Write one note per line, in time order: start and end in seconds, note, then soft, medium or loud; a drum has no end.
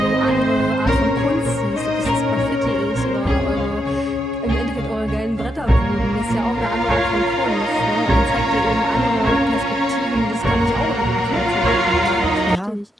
0.00 0.86 C4 loud
0.00 0.84 C5 medium
0.00 0.27 D#5 medium
0.27 0.36 G#1 medium
0.27 0.36 G#2 soft
0.27 0.36 G#4 medium
0.27 0.86 C5 medium
0.57 0.65 G#1 medium
0.57 0.65 G#2 medium
0.57 0.67 C5 soft
0.86 0.94 A#1 medium
0.86 0.95 A#2 medium
0.86 1.73 C#4 medium
0.86 1.14 A#4 medium
0.86 1.15 A#4 medium
0.86 1.75 C#5 medium
0.86 taiko medium
1.15 1.23 A#1 medium
1.15 1.24 A#2 soft
1.15 1.46 G#4 medium
1.15 1.25 C#5 soft
1.45 1.53 A#1 soft
1.45 1.54 A#2 soft
1.45 1.75 A#4 medium
1.45 1.55 C5 soft
1.75 2.05 D#4 medium
1.75 2.05 C5 medium
1.75 2.05 D#5 medium
2.04 2.13 A#1 medium
2.04 2.13 A#2 medium
2.04 2.96 C#4 medium
2.04 3.25 A#4 medium
2.04 2.33 A#4 medium
2.04 2.95 C#5 medium
2.35 2.43 A#1 soft
2.35 2.44 A#2 soft
2.35 2.45 C#5 soft
2.65 2.73 A#1 soft
2.65 2.73 A#2 soft
2.65 2.75 C5 soft
2.93 3.03 A#1 soft
2.93 3.03 A#2 soft
2.93 3.26 C4 medium
2.93 3.25 C5 medium
2.93 3.04 C#5 soft
3.25 3.33 C#2 medium
3.25 3.33 C#3 medium
3.25 5.38 C#4 medium
3.25 5.34 G#4 medium
3.25 3.54 G#4 medium
3.25 5.34 C#5 medium
3.25 taiko medium
3.56 3.64 C#2 soft
3.56 3.64 C#3 soft
3.56 3.64 F5 soft
3.85 3.94 C#2 soft
3.85 3.94 C#3 soft
3.85 3.93 C#5 soft
4.46 4.54 C#2 medium
4.46 4.55 C#3 medium
4.46 4.76 G#4 medium
4.77 4.85 C#2 soft
4.77 4.85 C#3 soft
4.77 4.85 F5 soft
5.07 5.15 C#2 soft
5.07 5.16 C#3 soft
5.07 5.16 C#5 soft
5.38 5.46 C#2 soft
5.38 5.46 C#3 soft
5.38 5.46 F5 soft
5.68 5.77 A#1 medium
5.68 6.55 A#2 medium
5.68 10.40 F3 medium
5.68 6.55 A#3 medium
5.68 10.41 A#3 medium
5.68 10.40 C#4 medium
5.68 10.41 F4 medium
5.68 5.96 A#4 medium
5.68 6.55 A#4 medium
5.68 10.41 A#4 medium
5.68 5.96 C#5 medium
5.68 10.41 C#5 medium
5.68 10.41 F5 medium
5.68 10.41 A#5 medium
5.68 taiko loud
5.99 6.07 A#1 soft
5.99 6.07 A#4 soft
6.28 6.37 A#1 soft
6.28 6.36 F4 soft
6.28 6.36 A#4 soft
6.57 6.67 A#1 soft
6.57 7.49 F4 medium
6.57 6.66 A#4 soft
6.57 7.46 F5 medium
6.89 6.97 A#1 medium
6.89 7.17 A#4 medium
6.89 7.17 C#5 medium
6.89 taiko medium
7.48 8.08 D#4 medium
7.48 8.06 D#5 medium
7.77 7.86 A#1 soft
7.77 7.86 A#4 soft
8.07 8.16 A#1 medium
8.07 8.95 C#4 medium
8.07 8.36 A#4 medium
8.07 8.96 C#5 medium
8.07 8.35 C#5 medium
8.07 taiko loud
8.37 8.46 A#1 medium
8.37 8.45 A#4 soft
8.66 8.74 A#1 soft
8.66 8.74 F4 soft
8.66 8.74 A#4 soft
8.96 9.04 A#1 soft
8.96 9.26 C4 medium
8.96 9.05 A#4 soft
8.96 9.26 C5 medium
9.25 9.33 A#1 medium
9.25 10.15 C#4 medium
9.25 9.53 A#4 medium
9.25 9.53 C#5 medium
9.25 10.15 C#5 medium
9.25 taiko medium
10.14 10.23 A#1 soft
10.14 10.44 A#3 medium
10.14 10.43 A#4 medium
10.14 10.23 A#4 soft
10.43 10.52 A#1 medium
10.43 12.55 F#3 medium
10.43 12.55 A#3 medium
10.43 11.32 A#3 medium
10.43 12.55 C#4 medium
10.43 12.55 A#4 medium
10.43 11.32 A#4 medium
10.43 10.72 A#4 medium
10.43 12.55 C#5 medium
10.43 10.72 C#5 medium
10.43 12.55 F#5 medium
10.43 12.55 A#5 medium
10.43 taiko medium
10.74 10.82 A#1 medium
10.74 10.84 A#4 soft
11.04 11.12 A#1 soft
11.04 11.14 F#4 medium
11.04 11.14 A#4 medium
11.04 taiko low soft
11.33 11.42 A#1 medium
11.33 12.22 F4 medium
11.33 11.44 A#4 medium
11.33 12.22 F5 medium
11.63 11.71 A#1 medium
11.63 11.92 A#4 medium
11.63 11.92 C#5 medium
11.63 taiko medium
11.93 taiko low medium
12.22 12.55 D#4 medium
12.22 12.55 D#5 medium
12.22 taiko low medium
12.52 12.54 A#4 medium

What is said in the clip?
du andere Art von Kunst siehst, ob das jetzt Graffiti ist oder eure im Endeffekt eure geilen Bretterbuden. Das ist ja auch eine andere Art von Kunst, ne? Und dann zeigt ihr eben andere Perspektiven. Das kann ich auch in meiner Freizeit machen, ja. Das verstehe ja, ich.